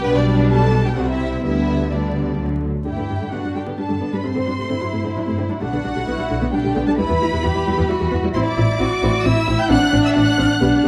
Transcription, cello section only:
0.04 B2
0.97 C3
1.45 D3
2.40 D3
2.87 E4
3.32 D4
3.78 D4
4.25 C4
4.70 E4
5.61 D4
6.06 E4
6.53 D4
6.98 E4
7.43 G4
7.89 F#4
8.35 E4
8.80 F#4
9.25 E4
9.70 D4
10.62 D4

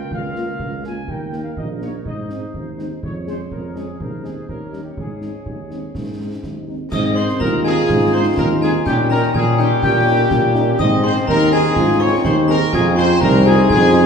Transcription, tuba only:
0.12 C#2
0.60 C#2
1.08 D#2
1.57 A#1
2.06 G#2
2.55 D#2
3.04 F2
3.52 F2
4.01 D#2
4.49 D#2
4.98 G#2
5.46 D#2
5.95 G#2
6.44 D#2
6.92 G#2
7.40 D#2
7.89 G#2
8.37 D#2
8.86 A#2
9.34 A#2
9.83 A#2
10.31 A#2
10.79 G#2
11.28 D#2
11.77 G#2
12.25 D#2
12.74 F2
13.22 C2
13.70 F2

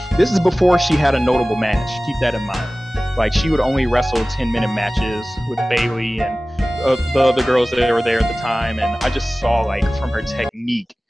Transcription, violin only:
Already playing: F5
0.55 G#5
1.75 A#5
2.57 F#5
3.38 F#5
3.78 G#5
4.19 A#5
6.61 F5
7.41 D#5
7.82 F5
8.62 D#5
9.01 D#5
9.42 C#5

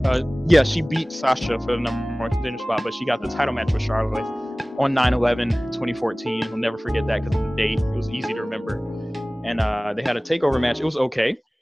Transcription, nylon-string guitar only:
Already playing: D#5
3.24 F#4
4.15 G#4
5.52 E4
6.26 A4
6.88 G#4
7.34 A4
8.24 A#4
9.15 G#4
10.52 F#4

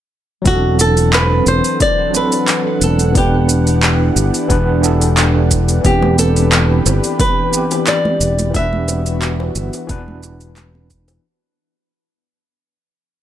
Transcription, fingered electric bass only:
0.46 E1
1.47 E1
2.82 E1
4.16 G1
4.50 E1
5.85 E1
6.86 G1
8.21 E1
9.56 G1
9.89 E1

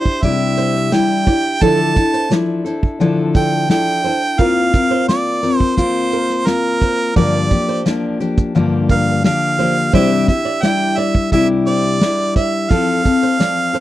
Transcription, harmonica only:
Already playing: C5
0.23 E5
0.93 G5
1.62 A5
3.36 G5
3.71 G5
4.40 F5
5.09 D5
5.58 C5
5.77 C5
6.47 A#4
7.17 D5
8.91 F5
9.25 F5
9.94 E5
10.28 E5
10.63 G5
10.98 E5
11.33 E5
11.67 D5
12.36 E5
12.71 F5

